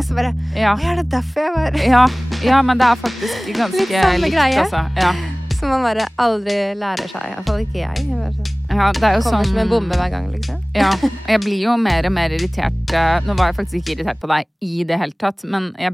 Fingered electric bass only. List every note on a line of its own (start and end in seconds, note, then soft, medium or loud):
0.09 0.79 D#2 medium
0.82 1.28 D#2 medium
1.56 2.02 C#2 medium
2.05 3.98 D#2 medium
4.03 4.72 D#2 medium
4.77 4.99 C#2 medium
5.01 7.43 D#2 medium
7.47 7.93 C#2 medium
7.96 8.66 C#2 medium
8.70 8.93 C2 medium
8.95 9.89 C#2 medium
9.93 11.37 C#2 medium
11.90 12.59 C2 medium
12.64 12.86 A#1 medium
12.88 14.22 C2 medium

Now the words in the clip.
Så bare Ja. Å, er det derfor jeg var Ja, ja, men det er faktisk ganske Litt likt, greie. altså. Ja. Som man bare aldri lærer seg. Iallfall ikke jeg. jeg bare sånn, ja, det er jo Kommer sånn som en bombe hver gang, liksom. Ja. Jeg blir jo mer og mer irritert. eh, Nå var jeg faktisk ikke irritert på deg i det hele tatt, men jeg